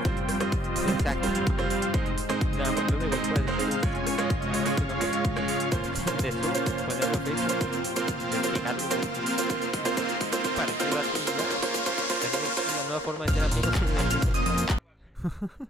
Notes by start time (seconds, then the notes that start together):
Already playing: F3 C5
0.04 F2 G3 C4 F4 G4 C5 G5, kick, closed hi-hat
0.17 closed hi-hat
0.29 cross-stick, open hi-hat
0.40 G3 C4 F4 C5 D#5, cross-stick, closed hi-hat
0.52 kick, closed hi-hat
0.64 closed hi-hat
0.76 open hi-hat
0.87 G3 C4 F4 C5 D#5, open hi-hat
0.99 G3 C4 F4 C5 F5, kick, closed hi-hat
1.11 closed hi-hat
1.23 G3 C4 F4 C5, open hi-hat
1.35 G3 C4 F4 C5 F5, closed hi-hat
1.47 kick, closed hi-hat
1.58 G3 C4 F4 C5, cross-stick, closed hi-hat
1.70 G3 C4 F4 C5 F5, open hi-hat
1.82 closed hi-hat
1.93 G#2 G#3 C4 D#4 C5 D#5, kick, closed hi-hat
2.06 closed hi-hat
2.18 open hi-hat
2.29 G#3 C4 D#4 C5 D#5, cross-stick, closed hi-hat
2.41 kick, closed hi-hat
2.53 closed hi-hat
2.65 open hi-hat
2.76 G#3 C4 D#4 C5 D#5, closed hi-hat
2.88 kick, closed hi-hat
3.00 G#3 C4 D#4 C5 D#5, closed hi-hat
3.12 G#3 C4 D#4 C5 D#5, open hi-hat
3.24 closed hi-hat
3.36 kick, closed hi-hat
3.47 G#3 C4 D#4 C5 F5, closed hi-hat
3.59 open hi-hat
3.71 closed hi-hat
3.82 C#3 G#3 C#4 F4 C#5 G#5, kick, closed hi-hat
3.95 closed hi-hat
4.07 cross-stick, open hi-hat
4.18 G#3 C#4 F4 C#5 D#5, cross-stick, closed hi-hat
4.30 kick, closed hi-hat
4.42 closed hi-hat
4.54 open hi-hat
4.65 G#3 C#4 F4 C#5 D#5, open hi-hat
4.77 G#3 C#4 F4 C#5 F5, kick, closed hi-hat
4.89 closed hi-hat
5.00 G#3 C#4 F4 C#5, open hi-hat
5.13 G#3 C#4 F4 C#5 F5, closed hi-hat
5.25 kick, closed hi-hat
5.36 G#3 C#4 F4 C#5, cross-stick, closed hi-hat
5.48 G#3 C#4 F4 C#5 F5, open hi-hat
5.60 closed hi-hat
5.71 A#2 F3 A#3 C#4 F4 C5 F5, kick, closed hi-hat, riser, shaker
5.84 closed hi-hat, shaker
5.96 open hi-hat
6.07 A#3 C#4 F4 C5 F5, closed hi-hat, shaker
6.19 kick, closed hi-hat, shaker
6.31 closed hi-hat, shaker
6.43 open hi-hat
6.54 A#3 C#4 F4 C5 F5, closed hi-hat, shaker
6.66 A#3 C#4 F4 C5, kick, closed hi-hat, shaker
6.78 closed hi-hat, shaker
6.90 open hi-hat
7.01 A#3 C#4 F4 C5 F5, closed hi-hat, shaker
7.14 kick, closed hi-hat, shaker
7.25 closed hi-hat, shaker
7.37 open hi-hat
7.48 A#3 C#4 F4 C5 F5, closed hi-hat, shaker
7.60 F2 A#3 C4 F4 G4 C5 F5, kick, closed hi-hat, shaker
7.73 closed hi-hat, shaker
7.84 open hi-hat
7.96 A#3 C4 F4 C5 F5, closed hi-hat, shaker
8.08 kick, closed hi-hat, shaker
8.20 closed hi-hat, shaker
8.32 open hi-hat
8.43 A#3 C4 F4 C5 F5, open hi-hat, shaker
8.55 A#3 C4 F4 C5 F5, kick, closed hi-hat, shaker
8.67 closed hi-hat, shaker
8.79 open hi-hat
8.90 A#3 C4 F4 C5 F5, closed hi-hat, shaker
9.03 kick, closed hi-hat, shaker
9.14 closed hi-hat, shaker
9.26 open hi-hat
9.37 A#3 C4 F4 C5 F5, closed hi-hat, shaker
9.49 G#2 G#3 A#3 C4 D#4 F4 C5 F5, kick, closed hi-hat, shaker
9.62 closed hi-hat, shaker
9.73 kick, open hi-hat
9.85 A#3 C4 F4 C5 F5, closed hi-hat, shaker
9.96 A#3 C4 F4 C5 F5, kick, closed hi-hat, shaker
10.09 closed hi-hat, shaker
10.21 kick, open hi-hat
10.32 A#3 C4 F4 C5 F5, closed hi-hat, shaker
10.44 A#3 C4 F4 C5 F5, kick, closed hi-hat, shaker
10.56 closed hi-hat, shaker
10.68 kick, open hi-hat
10.79 A#3 C4 F4 C5 F5, closed hi-hat, shaker
10.91 A#3 C4 F4 C5 F5, kick, closed hi-hat, shaker
11.03 closed hi-hat, shaker
11.15 kick, open hi-hat
11.26 A#3 C4 F4 C5 F5, closed hi-hat, shaker
11.38 C#3 A#3 C#4 F4 C5 C#5 F5, kick, closed hi-hat, shaker
11.51 kick, closed hi-hat, shaker
11.62 A#3 C#4 F4 C5 F5, kick, open hi-hat
11.74 kick, closed hi-hat, shaker
11.85 A#3 C#4 F4 C5 F5, kick, closed hi-hat, shaker
11.98 kick, closed hi-hat, shaker
12.09 A#3 C#4 F4 C5 F5, kick, open hi-hat
12.22 kick, open hi-hat, shaker
12.33 A#3 C#4 F4 C5 F5, kick, closed hi-hat, swell, shaker
12.45 kick, closed hi-hat, shaker
12.56 A#3 C#4 F4 C5 F5, kick, open hi-hat
12.69 kick, closed hi-hat, shaker
13.04 high tom
13.16 mid tom
13.28 A#1 C#3 A#3 C#4 F4 C5 F5 F6, kick, closed hi-hat, crash, sub drop, shaker
13.40 closed hi-hat, shaker
13.51 A#2, open hi-hat
13.63 A#1 A#3 C#4 F4 C5 F5 F6, cross-stick, closed hi-hat, shaker
13.75 A#1, kick, clap, closed hi-hat, shaker
13.87 closed hi-hat, shaker
13.98 A#1, clap, open hi-hat
14.10 A#3 C#4 F4 C5 F5 F6, closed hi-hat, shaker
14.22 A#1, kick, closed hi-hat, shaker
14.34 A#3 C#4 F4 C5 D#5 D#6, closed hi-hat, shaker
14.46 F2 A#3 C#4 F4 C5 D#5 D#6, open hi-hat
14.58 closed hi-hat, shaker
14.69 A#1, kick, clap, closed hi-hat, shaker